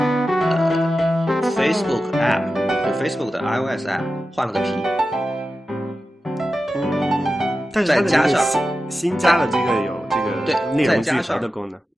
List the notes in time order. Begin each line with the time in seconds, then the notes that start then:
0.00 D3 B3 D4 D5
0.27 F#3 F#4 G4
0.41 E3 E4 E5
0.58 E4
0.70 E3 E4 E5
0.98 E3 E4 E5
1.27 G3 C4 G4 A4
1.42 B3
1.56 F#3 A3 F#4 A4
1.84 F#3 F#4 A4
2.13 D3 D4 D5
2.26 G2 F#3 B3 E4 E5
2.55 D4 G4 B4 D5
2.69 F#4 B4 D5 F#5
2.83 C3 G3 E4 G4 C5 E5
3.40 A2 G3 C4
3.97 D3 F#3 C4
4.54 G2 F#3 B3 G4 B4 D5 G5
4.84 F#4 B4 D5 F#5
4.99 A4 A5
5.11 C3 G3 E4 G4 C5 E5 G5
5.68 A2 G3 C4
6.25 D3 F#3 C4
6.40 E5
6.53 D5
6.68 C#5
6.82 G2 F#3 B3 B4
6.92 D5
7.02 F#5
7.11 A5
7.25 G5
7.39 C3 G3 E4 F#5
7.97 A2 G3 C4
8.11 G4 C5 E5 G5
8.25 F#4 F#5
8.39 G4 C5 E5 G5
8.53 D3 F#3 C4 A4 D5 F#5 A5
9.10 G2 F#3 B3
9.24 B4 F#5 G5 B5
9.39 A4 A5
9.53 B4 F#5 G5 B5
9.67 C3 G3 E4 C5 E5 G5 C6
10.10 C5 G5 A5 C6
10.25 A2 G3 C4
10.53 A4 C5 E5 A5
10.81 D3 F#3 C4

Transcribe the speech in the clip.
呃 Facebook App，就 Facebook 的 iOS App 换了个皮。嗯，再加上这个新新加的这个有这个对内容聚合的功能